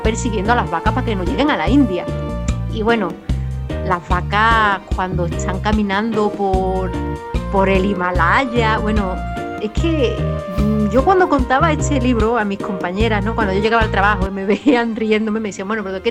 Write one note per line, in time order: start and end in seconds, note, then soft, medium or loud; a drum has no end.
0.00 0.62 A#4 medium
0.05 0.40 A#1 loud
0.05 0.29 A#2 medium
0.05 kick loud
0.05 closed hi-hat medium
0.05 high bongo medium
0.26 closed hi-hat medium
0.45 0.64 D2 medium
0.45 0.58 D3 medium
0.45 0.64 D4 medium
0.45 0.64 F4 medium
0.45 0.64 A#4 medium
0.45 0.65 D5 medium
0.45 closed hi-hat medium
0.65 1.27 A4 loud
0.65 closed hi-hat medium
0.86 1.39 A#1 medium
0.86 1.10 A#2 medium
0.86 kick medium
0.86 cross-stick medium
0.86 closed hi-hat medium
1.07 closed hi-hat soft
1.25 1.45 D4 medium
1.25 1.45 F4 medium
1.25 1.48 A#4 loud
1.25 1.46 A#4 medium
1.25 1.46 D5 medium
1.25 kick medium
1.25 closed hi-hat loud
1.25 high bongo medium
1.25 low bongo medium
1.47 2.88 D5 loud
1.47 high bongo medium
1.67 1.85 C2 medium
1.67 1.80 C3 medium
1.67 kick medium
1.67 closed hi-hat medium
1.67 high bongo medium
2.07 2.27 D2 medium
2.07 2.20 D3 medium
2.07 2.26 D4 medium
2.07 2.26 F4 medium
2.07 2.27 A#4 medium
2.07 2.27 D5 medium
2.07 closed hi-hat medium
2.07 high bongo medium
2.29 2.46 A#1 medium
2.29 2.40 A#2 medium
2.29 closed hi-hat medium
2.48 2.84 A#1 medium
2.48 2.73 A#2 medium
2.48 kick loud
2.48 cross-stick loud
2.48 closed hi-hat medium
2.69 closed hi-hat soft
2.69 high bongo soft
2.88 3.07 D4 medium
2.88 3.07 F4 medium
2.88 3.08 A#4 medium
2.88 3.08 D5 loud
2.88 closed hi-hat medium
2.88 low bongo medium
3.10 high bongo medium
3.29 3.65 C2 loud
3.29 3.54 C3 medium
3.29 kick loud
3.29 closed hi-hat medium
3.29 high bongo medium
3.51 closed hi-hat medium
3.69 3.89 D#2 loud
3.69 3.82 D#3 medium
3.69 3.88 D#4 medium
3.69 3.89 G4 medium
3.69 3.89 C5 medium
3.69 3.89 D#5 medium
3.69 closed hi-hat medium
3.91 closed hi-hat medium
4.10 4.64 D2 medium
4.10 4.35 D3 medium
4.10 kick medium
4.10 cross-stick loud
4.10 closed hi-hat medium
4.32 closed hi-hat soft
4.51 4.69 D#4 medium
4.51 4.70 G4 medium
4.51 4.70 C5 medium
4.51 4.70 D#5 medium
4.51 kick medium
4.51 closed hi-hat loud
4.51 high bongo soft
4.51 low bongo medium
4.72 high bongo medium
4.91 kick loud
4.91 closed hi-hat medium
4.91 high bongo medium
5.12 5.30 D#2 medium
5.12 5.24 D#3 medium
5.32 5.68 C2 medium
5.32 5.56 C3 medium
5.32 5.50 D#4 medium
5.32 5.51 G4 medium
5.32 5.51 A#4 medium
5.32 5.51 D#5 medium
5.32 closed hi-hat medium
5.32 high bongo medium
5.53 closed hi-hat medium
5.73 kick loud
5.73 cross-stick loud
5.73 closed hi-hat medium
5.93 closed hi-hat soft
5.93 high bongo soft
6.12 6.31 D#4 medium
6.12 6.31 G4 medium
6.12 6.32 A#4 medium
6.12 6.32 D#5 medium
6.12 open hi-hat medium
6.12 low bongo medium
6.34 high bongo medium
6.53 6.89 A#1 loud
6.53 6.78 A#2 medium
6.53 7.37 A#4 medium
6.53 kick loud
6.53 closed hi-hat medium
6.53 high bongo medium
6.75 closed hi-hat medium
6.93 7.13 D2 medium
6.93 7.07 D3 medium
6.93 7.12 D4 medium
6.93 7.13 F4 medium
6.93 7.13 A#4 medium
6.93 7.13 D5 medium
6.93 closed hi-hat medium
7.15 closed hi-hat medium
7.34 7.88 A#1 medium
7.34 7.59 A#2 medium
7.34 8.16 C5 medium
7.34 kick medium
7.34 cross-stick loud
7.34 closed hi-hat medium
7.56 closed hi-hat soft
7.75 7.93 D4 medium
7.75 7.94 F4 medium
7.75 7.94 A#4 medium
7.75 7.94 D5 loud
7.75 kick medium
7.75 closed hi-hat medium
7.75 high bongo soft
7.75 low bongo medium
7.96 high bongo medium
8.15 8.34 C2 medium
8.15 8.28 C3 medium
8.15 8.99 D5 loud
8.15 kick loud
8.15 closed hi-hat medium
8.15 high bongo medium
8.56 8.75 D2 medium
8.56 8.69 D3 medium
8.56 8.74 D4 medium
8.56 8.75 F4 medium
8.56 8.75 A#4 medium
8.56 8.75 D5 medium
8.56 closed hi-hat medium
8.56 high bongo medium
8.77 8.95 A#1 medium
8.77 8.88 A#2 medium
8.77 closed hi-hat medium
8.96 9.32 A#1 medium
8.96 9.20 A#2 medium
8.96 9.58 F5 loud
8.96 kick loud
8.96 cross-stick medium
8.96 closed hi-hat medium
9.17 closed hi-hat soft
9.17 high bongo soft
9.36 9.55 D4 medium
9.36 9.55 F4 medium
9.36 9.56 A#4 medium
9.36 9.56 D5 medium
9.36 closed hi-hat medium
9.36 low bongo medium
9.58 high bongo medium
9.77 10.13 C2 loud
9.77 10.02 C3 medium
9.77 10.21 D#5 loud
9.77 kick loud
9.77 closed hi-hat medium
9.77 high bongo medium
9.99 closed hi-hat medium
10.17 10.37 D#2 medium
10.17 10.31 D#3 medium
10.17 10.36 D#4 medium
10.17 10.37 G4 medium
10.17 10.37 C5 medium
10.17 11.01 D5 loud
10.17 10.37 D#5 medium
10.17 closed hi-hat medium
10.39 closed hi-hat medium
10.58 11.11 D2 medium
10.58 10.83 D3 medium
10.58 kick loud
10.58 cross-stick loud
10.58 closed hi-hat medium
10.79 closed hi-hat medium
10.98 11.17 D#4 medium
10.98 11.17 G4 medium
10.98 11.17 C5 medium
10.98 11.42 C5 medium
10.98 11.18 D#5 loud
10.98 kick medium
10.98 closed hi-hat medium
10.98 high bongo soft
10.98 low bongo medium
11.19 high bongo medium
11.39 11.83 A#4 medium
11.39 kick medium
11.39 closed hi-hat medium
11.39 high bongo medium
11.60 11.77 D#2 medium
11.60 11.72 D#3 medium
11.79 12.15 C2 medium
11.79 12.04 C3 medium
11.79 11.98 D#4 medium
11.79 11.98 G4 medium
11.79 11.98 A#4 loud
11.79 12.61 C5 medium
11.79 11.99 D#5 medium
11.79 closed hi-hat medium
11.79 high bongo medium
12.01 closed hi-hat medium
12.20 kick loud
12.20 cross-stick loud
12.20 closed hi-hat medium
12.40 closed hi-hat soft
12.40 high bongo soft
12.60 12.79 D#4 medium
12.60 12.79 G4 medium
12.60 12.79 A#4 medium
12.60 12.79 D#5 medium
12.60 closed hi-hat medium
12.60 low bongo medium
12.81 high bongo medium
12.95 13.04 C5 medium
13.00 13.36 A#1 loud
13.00 13.25 A#2 medium
13.00 14.25 A#4 loud
13.00 kick loud
13.00 closed hi-hat medium
13.00 high bongo medium
13.21 closed hi-hat medium
13.40 13.60 D2 loud
13.40 13.53 D3 medium
13.40 13.60 D4 medium
13.40 13.60 F4 medium
13.40 13.60 A#4 medium
13.40 13.60 D5 medium
13.40 closed hi-hat medium
13.62 closed hi-hat medium
13.81 14.27 A#1 loud
13.81 14.06 A#2 medium
13.81 kick loud
13.81 cross-stick loud
13.81 closed hi-hat medium
14.02 closed hi-hat medium
14.21 14.27 D4 medium
14.21 14.27 F4 medium
14.21 14.27 A#4 medium
14.21 14.27 C5 loud
14.21 14.27 D5 medium
14.21 kick medium
14.21 closed hi-hat medium
14.21 high bongo soft
14.21 low bongo medium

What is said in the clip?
persiguiendo a las vacas para que no lleguen a la India. Y bueno, las vacas cuando están caminando por, por el Himalaya, bueno, es que mm, yo cuando contaba este libro a mis compañeras, ¿no? Cuando yo llegaba al trabajo y me veían riéndome, me decían, bueno, pero ¿de qué